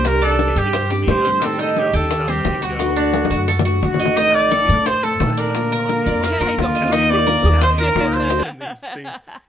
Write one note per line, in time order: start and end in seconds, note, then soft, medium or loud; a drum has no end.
0.00 0.51 C2 medium
0.00 0.21 G4 medium
0.04 0.72 C3 medium
0.04 0.73 G3 medium
0.04 0.74 C4 medium
0.04 0.73 D4 medium
0.04 0.74 G4 medium
0.04 0.26 A#4 medium
0.04 high bongo medium
0.04 maracas medium
0.22 0.55 D4 medium
0.22 0.60 A4 medium
0.22 maracas soft
0.39 high bongo medium
0.39 maracas soft
0.56 1.04 G2 medium
0.56 0.73 G4 medium
0.56 0.92 G4 medium
0.56 high bongo soft
0.56 maracas medium
0.73 0.90 C5 medium
0.73 muted nylon-string guitar stroke medium
0.73 high bongo medium
0.73 maracas medium
0.90 1.07 G3 medium
0.90 1.07 C4 medium
0.90 1.07 D4 medium
0.90 1.24 G4 medium
0.90 1.07 G4 medium
0.90 high bongo soft
0.90 maracas soft
1.08 1.88 A2 medium
1.08 1.24 G3 soft
1.08 1.25 C4 soft
1.08 1.25 D4 soft
1.08 1.24 G4 medium
1.08 1.46 C5 medium
1.08 high bongo medium
1.08 low bongo medium
1.08 maracas soft
1.25 1.42 G3 medium
1.25 1.42 C4 medium
1.25 1.42 D4 medium
1.25 1.42 G4 medium
1.25 1.42 C5 medium
1.25 high bongo soft
1.25 maracas medium
1.42 2.10 D#3 medium
1.42 2.10 G3 medium
1.42 1.59 C4 medium
1.42 2.10 C4 medium
1.42 1.60 A4 medium
1.42 high bongo medium
1.42 maracas medium
1.59 1.93 D#4 medium
1.59 1.80 A4 medium
1.59 maracas soft
1.76 1.97 G4 medium
1.76 high bongo medium
1.76 maracas soft
1.93 2.42 D#2 medium
1.93 2.27 G4 medium
1.93 2.31 A4 medium
1.93 high bongo soft
1.93 maracas medium
2.11 muted nylon-string guitar stroke medium
2.11 high bongo medium
2.11 maracas medium
2.28 2.45 G3 medium
2.28 2.61 C4 medium
2.28 2.45 C4 medium
2.28 2.65 G4 medium
2.28 high bongo soft
2.28 maracas soft
2.45 3.25 D2 medium
2.45 2.62 D#3 soft
2.45 2.62 G3 soft
2.45 2.61 C4 soft
2.45 high bongo medium
2.45 low bongo medium
2.45 maracas soft
2.62 2.79 G3 soft
2.62 2.79 C4 medium
2.62 2.96 F#4 medium
2.62 3.66 F#4 medium
2.62 high bongo soft
2.62 maracas medium
2.79 3.47 D3 medium
2.79 3.47 A3 medium
2.79 3.48 D4 medium
2.79 3.48 F#4 medium
2.79 high bongo medium
2.79 maracas medium
2.96 3.30 D4 medium
2.96 maracas soft
3.14 high bongo medium
3.14 maracas soft
3.25 high bongo medium
3.30 3.79 F#2 medium
3.30 3.48 F#4 medium
3.30 maracas medium
3.48 3.65 A4 medium
3.48 muted nylon-string guitar stroke medium
3.48 low bongo medium
3.48 maracas medium
3.59 low bongo loud
3.65 3.81 A3 soft
3.65 3.82 D4 medium
3.65 3.99 F#4 medium
3.65 3.82 F#4 medium
3.65 maracas soft
3.82 4.63 A1 medium
3.82 3.99 D3 soft
3.82 3.99 A3 soft
3.82 3.99 D4 soft
3.82 4.19 F#4 medium
3.82 3.98 F#4 soft
3.82 low bongo medium
3.82 maracas soft
3.94 low bongo medium
3.99 4.15 A3 soft
3.99 4.16 D4 soft
3.99 4.16 F#4 medium
3.99 4.16 D#5 medium
3.99 maracas medium
4.05 low bongo medium
4.16 4.50 D#3 medium
4.16 4.51 A3 medium
4.16 4.51 C4 medium
4.16 4.50 D#4 medium
4.16 4.36 D#5 loud
4.16 high bongo medium
4.16 maracas medium
4.34 4.89 D5 loud
4.34 maracas soft
4.51 4.68 D#3 medium
4.51 4.68 A3 medium
4.51 4.67 C4 medium
4.51 4.85 A4 medium
4.51 high bongo medium
4.51 maracas soft
4.68 5.17 A2 medium
4.68 4.85 A3 soft
4.68 4.85 C4 soft
4.68 high bongo soft
4.68 maracas medium
4.86 5.03 C5 medium
4.86 5.06 C5 medium
4.86 muted nylon-string guitar stroke medium
4.86 high bongo medium
4.86 maracas medium
5.03 5.20 A3 soft
5.03 5.19 C4 soft
5.03 5.37 A4 medium
5.03 5.41 A4 medium
5.03 high bongo soft
5.03 maracas soft
5.20 6.01 A#2 medium
5.20 5.54 D#3 medium
5.20 5.54 A3 medium
5.20 5.55 C4 medium
5.20 high bongo medium
5.20 low bongo medium
5.20 maracas soft
5.37 5.71 D4 medium
5.37 6.61 A#4 medium
5.37 high bongo soft
5.37 maracas medium
5.54 5.87 D3 medium
5.54 5.88 A#3 medium
5.54 5.88 D4 medium
5.54 5.89 F4 medium
5.54 high bongo medium
5.54 maracas medium
5.72 6.05 A#4 medium
5.72 maracas soft
5.89 6.05 D3 medium
5.89 6.06 A#3 medium
5.89 6.05 D4 medium
5.89 6.04 F4 medium
5.89 high bongo medium
5.89 maracas soft
6.06 6.38 F2 medium
6.06 6.22 A#3 soft
6.06 6.23 D4 soft
6.06 6.22 F4 soft
6.06 6.23 D5 medium
6.06 high bongo soft
6.06 maracas medium
6.23 6.40 F4 medium
6.23 muted nylon-string guitar stroke soft
6.23 high bongo medium
6.23 maracas medium
6.40 6.57 F2 medium
6.40 6.57 A#3 soft
6.40 6.58 D4 soft
6.40 6.57 F4 soft
6.40 6.74 A#4 medium
6.40 high bongo soft
6.40 maracas soft
6.58 7.38 D#2 medium
6.58 6.92 D3 medium
6.58 6.91 A#3 medium
6.58 6.92 D4 medium
6.58 6.92 F4 medium
6.58 6.95 F4 medium
6.58 high bongo medium
6.58 low bongo medium
6.58 maracas soft
6.75 6.92 D#5 medium
6.75 high bongo soft
6.75 maracas medium
6.92 7.25 D#3 medium
6.92 7.25 A#3 medium
6.92 7.26 D#4 medium
6.92 7.27 F4 medium
6.92 7.27 A#4 medium
6.92 7.12 D#5 loud
6.92 high bongo medium
6.92 maracas medium
7.10 7.62 D5 loud
7.10 maracas soft
7.26 7.43 D#3 medium
7.26 7.43 A#3 medium
7.26 7.43 D#4 medium
7.26 7.44 F4 medium
7.26 7.60 A#4 medium
7.26 7.42 A#4 medium
7.26 high bongo medium
7.26 maracas soft
7.43 7.92 D#2 medium
7.43 7.60 D#4 soft
7.43 7.60 F4 soft
7.43 7.60 A#4 soft
7.43 high bongo soft
7.43 maracas medium
7.61 7.70 C5 medium
7.61 7.78 D#5 medium
7.61 muted nylon-string guitar stroke medium
7.61 high bongo medium
7.61 maracas medium
7.78 7.94 D#4 soft
7.78 7.95 F4 soft
7.78 7.95 A#4 soft
7.78 8.12 A#4 medium
7.78 8.15 A#4 medium
7.78 high bongo soft
7.78 maracas soft
7.95 8.43 D2 medium
7.95 8.29 A#3 medium
7.95 8.29 D#4 medium
7.95 8.29 F4 medium
7.95 8.30 A#4 medium
7.95 high bongo medium
7.95 low bongo medium
7.95 maracas soft
8.12 8.43 C5 medium
8.12 high bongo soft
8.12 maracas medium
8.29 8.43 D3 medium
8.29 8.43 A3 medium
8.29 8.43 C4 medium
8.29 8.43 F#4 medium
8.29 high bongo medium
8.29 maracas medium